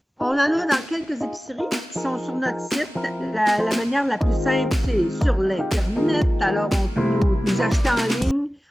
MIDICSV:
0, 0, Header, 1, 6, 480
1, 0, Start_track
1, 0, Tempo, 500000
1, 207, Time_signature, 4, 2, 24, 8
1, 7978, End_track
2, 0, Start_track
2, 0, Title_t, "Clean electric guitar"
2, 0, Program_c, 0, 27
2, 200, Note_on_c, 0, 63, 103
2, 209, Note_on_c, 0, 65, 92
2, 218, Note_on_c, 0, 68, 111
2, 327, Note_off_c, 0, 63, 0
2, 331, Note_off_c, 0, 65, 0
2, 336, Note_off_c, 0, 68, 0
2, 439, Note_on_c, 0, 63, 75
2, 448, Note_on_c, 0, 65, 72
2, 456, Note_on_c, 0, 68, 87
2, 625, Note_off_c, 0, 63, 0
2, 630, Note_off_c, 0, 65, 0
2, 634, Note_off_c, 0, 68, 0
2, 1157, Note_on_c, 0, 63, 81
2, 1166, Note_on_c, 0, 65, 73
2, 1175, Note_on_c, 0, 68, 89
2, 1286, Note_off_c, 0, 63, 0
2, 1290, Note_off_c, 0, 65, 0
2, 1294, Note_off_c, 0, 68, 0
2, 1520, Note_on_c, 0, 63, 80
2, 1530, Note_on_c, 0, 65, 72
2, 1539, Note_on_c, 0, 70, 89
2, 1704, Note_off_c, 0, 63, 0
2, 1709, Note_off_c, 0, 65, 0
2, 1714, Note_off_c, 0, 70, 0
2, 1877, Note_on_c, 0, 53, 88
2, 1883, Note_on_c, 0, 63, 79
2, 1889, Note_on_c, 0, 68, 81
2, 1894, Note_on_c, 0, 70, 92
2, 2269, Note_off_c, 0, 53, 0
2, 2272, Note_off_c, 0, 63, 0
2, 2275, Note_off_c, 0, 68, 0
2, 2278, Note_off_c, 0, 70, 0
2, 2355, Note_on_c, 0, 53, 79
2, 2362, Note_on_c, 0, 63, 71
2, 2367, Note_on_c, 0, 68, 72
2, 2373, Note_on_c, 0, 70, 86
2, 2543, Note_off_c, 0, 53, 0
2, 2547, Note_off_c, 0, 63, 0
2, 2549, Note_off_c, 0, 68, 0
2, 2552, Note_off_c, 0, 70, 0
2, 2835, Note_on_c, 0, 53, 87
2, 2841, Note_on_c, 0, 60, 78
2, 2847, Note_on_c, 0, 64, 80
2, 2853, Note_on_c, 0, 70, 100
2, 3228, Note_off_c, 0, 53, 0
2, 3231, Note_off_c, 0, 60, 0
2, 3234, Note_off_c, 0, 64, 0
2, 3237, Note_off_c, 0, 70, 0
2, 3441, Note_on_c, 0, 53, 83
2, 3446, Note_on_c, 0, 60, 76
2, 3452, Note_on_c, 0, 64, 74
2, 3458, Note_on_c, 0, 72, 90
2, 3624, Note_off_c, 0, 53, 0
2, 3627, Note_off_c, 0, 60, 0
2, 3630, Note_off_c, 0, 64, 0
2, 3633, Note_off_c, 0, 72, 0
2, 4039, Note_on_c, 0, 63, 103
2, 4048, Note_on_c, 0, 65, 97
2, 4057, Note_on_c, 0, 68, 115
2, 4166, Note_off_c, 0, 63, 0
2, 4171, Note_off_c, 0, 65, 0
2, 4175, Note_off_c, 0, 68, 0
2, 4279, Note_on_c, 0, 63, 79
2, 4289, Note_on_c, 0, 65, 74
2, 4298, Note_on_c, 0, 70, 86
2, 4465, Note_off_c, 0, 63, 0
2, 4470, Note_off_c, 0, 65, 0
2, 4474, Note_off_c, 0, 70, 0
2, 5001, Note_on_c, 0, 63, 83
2, 5010, Note_on_c, 0, 65, 77
2, 5018, Note_on_c, 0, 70, 92
2, 5127, Note_off_c, 0, 63, 0
2, 5132, Note_off_c, 0, 65, 0
2, 5136, Note_off_c, 0, 70, 0
2, 5363, Note_on_c, 0, 63, 84
2, 5372, Note_on_c, 0, 65, 75
2, 5382, Note_on_c, 0, 67, 94
2, 5546, Note_off_c, 0, 63, 0
2, 5550, Note_off_c, 0, 65, 0
2, 5555, Note_off_c, 0, 67, 0
2, 5719, Note_on_c, 0, 53, 90
2, 5724, Note_on_c, 0, 63, 81
2, 5730, Note_on_c, 0, 68, 81
2, 5736, Note_on_c, 0, 70, 98
2, 6110, Note_off_c, 0, 53, 0
2, 6112, Note_off_c, 0, 63, 0
2, 6115, Note_off_c, 0, 68, 0
2, 6118, Note_off_c, 0, 70, 0
2, 6202, Note_on_c, 0, 53, 81
2, 6206, Note_on_c, 0, 63, 74
2, 6213, Note_on_c, 0, 68, 74
2, 6219, Note_on_c, 0, 70, 88
2, 6386, Note_off_c, 0, 53, 0
2, 6389, Note_off_c, 0, 63, 0
2, 6392, Note_off_c, 0, 68, 0
2, 6395, Note_off_c, 0, 70, 0
2, 6681, Note_on_c, 0, 53, 90
2, 6688, Note_on_c, 0, 64, 82
2, 6693, Note_on_c, 0, 70, 79
2, 6699, Note_on_c, 0, 72, 101
2, 7071, Note_off_c, 0, 53, 0
2, 7074, Note_off_c, 0, 64, 0
2, 7077, Note_off_c, 0, 70, 0
2, 7080, Note_off_c, 0, 72, 0
2, 7282, Note_on_c, 0, 53, 82
2, 7287, Note_on_c, 0, 64, 79
2, 7294, Note_on_c, 0, 70, 78
2, 7299, Note_on_c, 0, 72, 92
2, 7405, Note_off_c, 0, 72, 0
2, 7465, Note_off_c, 0, 53, 0
2, 7467, Note_off_c, 0, 64, 0
2, 7471, Note_off_c, 0, 70, 0
2, 7978, End_track
3, 0, Start_track
3, 0, Title_t, "Grand piano"
3, 0, Program_c, 1, 0
3, 4043, Note_on_c, 1, 51, 83
3, 4048, Note_on_c, 1, 56, 80
3, 4054, Note_on_c, 1, 60, 81
3, 4059, Note_on_c, 1, 65, 93
3, 5679, Note_off_c, 1, 51, 0
3, 5681, Note_off_c, 1, 56, 0
3, 5684, Note_off_c, 1, 60, 0
3, 5687, Note_off_c, 1, 65, 0
3, 5721, Note_on_c, 1, 51, 79
3, 5727, Note_on_c, 1, 56, 72
3, 5732, Note_on_c, 1, 58, 70
3, 5738, Note_on_c, 1, 65, 85
3, 6637, Note_off_c, 1, 51, 0
3, 6641, Note_off_c, 1, 56, 0
3, 6643, Note_off_c, 1, 58, 0
3, 6646, Note_off_c, 1, 65, 0
3, 6678, Note_on_c, 1, 48, 88
3, 6683, Note_on_c, 1, 55, 84
3, 6689, Note_on_c, 1, 58, 80
3, 6694, Note_on_c, 1, 64, 97
3, 7836, Note_off_c, 1, 48, 0
3, 7839, Note_off_c, 1, 55, 0
3, 7841, Note_off_c, 1, 58, 0
3, 7844, Note_off_c, 1, 64, 0
3, 7880, Note_on_c, 1, 51, 87
3, 7886, Note_on_c, 1, 56, 78
3, 7891, Note_on_c, 1, 60, 80
3, 7897, Note_on_c, 1, 65, 93
3, 7978, Note_off_c, 1, 51, 0
3, 7978, Note_off_c, 1, 56, 0
3, 7978, Note_off_c, 1, 60, 0
3, 7978, Note_off_c, 1, 65, 0
3, 7978, End_track
4, 0, Start_track
4, 0, Title_t, "Fingered electric bass"
4, 0, Program_c, 2, 33
4, 7888, Note_on_c, 2, 41, 95
4, 7978, Note_off_c, 2, 41, 0
4, 7978, End_track
5, 0, Start_track
5, 0, Title_t, "Muted clean electric guitar strokes"
5, 802, Note_on_c, 9, 29, 31
5, 898, Note_off_c, 9, 29, 0
5, 1399, Note_on_c, 9, 29, 29
5, 1495, Note_off_c, 9, 29, 0
5, 2721, Note_on_c, 9, 29, 31
5, 2817, Note_off_c, 9, 29, 0
5, 3318, Note_on_c, 9, 29, 31
5, 3414, Note_off_c, 9, 29, 0
5, 3799, Note_on_c, 9, 29, 32
5, 3895, Note_off_c, 9, 29, 0
5, 4643, Note_on_c, 9, 29, 33
5, 4739, Note_off_c, 9, 29, 0
5, 5243, Note_on_c, 9, 29, 31
5, 5339, Note_off_c, 9, 29, 0
5, 6566, Note_on_c, 9, 29, 31
5, 6662, Note_off_c, 9, 29, 0
5, 7160, Note_on_c, 9, 29, 31
5, 7256, Note_off_c, 9, 29, 0
5, 7640, Note_on_c, 9, 29, 33
5, 7736, Note_off_c, 9, 29, 0
5, 7978, End_track
6, 0, Start_track
6, 0, Title_t, "Drums"
6, 690, Note_on_c, 9, 38, 113
6, 786, Note_off_c, 9, 38, 0
6, 1650, Note_on_c, 9, 38, 116
6, 1746, Note_off_c, 9, 38, 0
6, 2608, Note_on_c, 9, 38, 118
6, 2704, Note_off_c, 9, 38, 0
6, 3330, Note_on_c, 9, 38, 62
6, 3426, Note_off_c, 9, 38, 0
6, 3569, Note_on_c, 9, 38, 118
6, 3665, Note_off_c, 9, 38, 0
6, 4045, Note_on_c, 9, 36, 119
6, 4141, Note_off_c, 9, 36, 0
6, 4285, Note_on_c, 9, 54, 90
6, 4381, Note_off_c, 9, 54, 0
6, 4402, Note_on_c, 9, 54, 42
6, 4498, Note_off_c, 9, 54, 0
6, 4525, Note_on_c, 9, 36, 121
6, 4529, Note_on_c, 9, 38, 115
6, 4621, Note_off_c, 9, 36, 0
6, 4625, Note_off_c, 9, 38, 0
6, 4648, Note_on_c, 9, 36, 61
6, 4744, Note_off_c, 9, 36, 0
6, 4765, Note_on_c, 9, 54, 86
6, 4861, Note_off_c, 9, 54, 0
6, 4887, Note_on_c, 9, 54, 41
6, 4983, Note_off_c, 9, 54, 0
6, 5006, Note_on_c, 9, 36, 120
6, 5102, Note_off_c, 9, 36, 0
6, 5246, Note_on_c, 9, 54, 95
6, 5342, Note_off_c, 9, 54, 0
6, 5369, Note_on_c, 9, 54, 38
6, 5465, Note_off_c, 9, 54, 0
6, 5486, Note_on_c, 9, 36, 124
6, 5489, Note_on_c, 9, 38, 117
6, 5582, Note_off_c, 9, 36, 0
6, 5585, Note_off_c, 9, 38, 0
6, 5967, Note_on_c, 9, 36, 119
6, 6063, Note_off_c, 9, 36, 0
6, 6088, Note_on_c, 9, 54, 39
6, 6184, Note_off_c, 9, 54, 0
6, 6205, Note_on_c, 9, 54, 91
6, 6301, Note_off_c, 9, 54, 0
6, 6336, Note_on_c, 9, 54, 40
6, 6432, Note_off_c, 9, 54, 0
6, 6447, Note_on_c, 9, 36, 119
6, 6451, Note_on_c, 9, 38, 111
6, 6543, Note_off_c, 9, 36, 0
6, 6547, Note_off_c, 9, 38, 0
6, 6686, Note_on_c, 9, 54, 86
6, 6782, Note_off_c, 9, 54, 0
6, 6809, Note_on_c, 9, 54, 43
6, 6905, Note_off_c, 9, 54, 0
6, 6927, Note_on_c, 9, 36, 122
6, 7023, Note_off_c, 9, 36, 0
6, 7165, Note_on_c, 9, 54, 89
6, 7172, Note_on_c, 9, 38, 59
6, 7261, Note_off_c, 9, 54, 0
6, 7268, Note_off_c, 9, 38, 0
6, 7407, Note_on_c, 9, 36, 120
6, 7413, Note_on_c, 9, 38, 61
6, 7503, Note_off_c, 9, 36, 0
6, 7509, Note_off_c, 9, 38, 0
6, 7535, Note_on_c, 9, 38, 60
6, 7631, Note_off_c, 9, 38, 0
6, 7653, Note_on_c, 9, 38, 83
6, 7749, Note_off_c, 9, 38, 0
6, 7775, Note_on_c, 9, 38, 80
6, 7871, Note_off_c, 9, 38, 0
6, 7884, Note_on_c, 9, 54, 53
6, 7887, Note_on_c, 9, 36, 114
6, 7891, Note_on_c, 9, 42, 52
6, 7891, Note_on_c, 9, 49, 91
6, 7978, Note_off_c, 9, 36, 0
6, 7978, Note_off_c, 9, 42, 0
6, 7978, Note_off_c, 9, 49, 0
6, 7978, Note_off_c, 9, 54, 0
6, 7978, End_track
0, 0, End_of_file